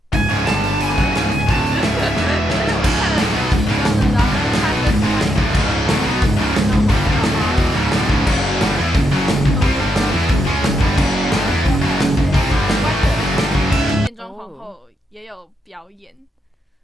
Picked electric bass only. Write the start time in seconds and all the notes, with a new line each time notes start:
0.14 C#1
0.31 C#1
0.48 G1
0.99 F#1
1.16 C#1
1.32 C#1
1.49 D1
1.83 C#1
2.17 E1
2.51 C#1
2.84 C#1
3.20 D1
3.35 B1
3.52 C#1
3.69 C#1
3.86 C#1
4.03 C#1
4.20 G1
4.37 D1
4.71 B1
4.87 C#1
5.04 G#1
5.21 C#1
5.38 D1
5.55 C#1
5.89 D1
6.06 B1
6.22 C#1
6.39 C#1
6.56 C#1
6.73 C#1
6.90 G1
7.07 D1
7.41 E1
7.76 C#1
7.92 D1
8.10 C#1
8.27 F#1
8.62 G1
8.79 E2
8.95 F#1
9.13 F#1
9.30 F#1
9.45 F#1
9.63 C2
9.80 G1
10.14 E2
10.29 F#1
10.48 C#2
10.66 F#1
10.81 G1
10.98 F#1
11.32 G1
11.49 E2
11.66 F#1
11.84 F#1
12.02 F#1
12.18 F#1
12.35 C2
12.52 G1
12.88 A1
13.22 F#1
13.39 G1
13.55 F#1
13.72 C#1
13.92 C#1